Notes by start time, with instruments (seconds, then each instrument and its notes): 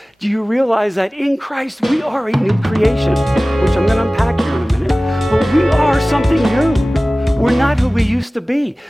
1.83 snare
2.34 mid tom
2.49 mid tom
2.65 floor tom
2.75 floor tom
2.83 fingered electric bass C#2, reed electric piano C#3 C#4 G#4 E5, horn section E3 C#4 G#4, kick, closed hi-hat
3.16 closed hi-hat
3.26 fingered electric bass C2, closed hi-hat
3.35 fingered electric bass C#2, reed electric piano C#4 G#4 C5, clean electric guitar C#4 E4 G#4 C#5, snare, closed hi-hat
3.67 fingered electric bass F#2, kick, closed hi-hat
3.88 kick, closed hi-hat
4.18 fingered electric bass E2, kick, closed hi-hat
4.38 clean electric guitar C#4 E4 G#4 C#5, snare, closed hi-hat
4.69 fingered electric bass F1, kick, closed hi-hat
4.89 fingered electric bass F#1, horn section F#3 C#4 A4, reed electric piano C#4 A4 F#5, kick, closed hi-hat
5.21 closed hi-hat
5.31 fingered electric bass E1
5.40 fingered electric bass F#1, reed electric piano C#4 A4 C5, clean electric guitar C#4 F#4 A4 C#5, snare, closed hi-hat
5.72 fingered electric bass A1, kick, closed hi-hat
5.83 clean electric guitar E4 G#4
5.93 clean electric guitar D#4 F#4, kick, closed hi-hat
6.09 clean electric guitar C#4 E4
6.24 fingered electric bass G#1, kick, closed hi-hat
6.35 clean electric guitar A3 C#4, snare
6.44 clean electric guitar C#4 F#4 A4 C#5, snare, closed hi-hat
6.61 closed hi-hat
6.75 fingered electric bass C2, kick, closed hi-hat
6.94 fingered electric bass C#2, reed electric piano C#3 C#4 G#4 E5, kick, closed hi-hat
7.26 kick, closed hi-hat
7.36 fingered electric bass C2
7.47 fingered electric bass C#2, clean electric guitar C#4 E4 G#4 C#5, snare, closed hi-hat
7.78 fingered electric bass F#2, kick, closed hi-hat
7.99 kick, closed hi-hat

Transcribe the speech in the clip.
Do you realize that in Christ we are a new creation, which I'm going to unpack here in a minute, but we are something new. We're not who we used to be.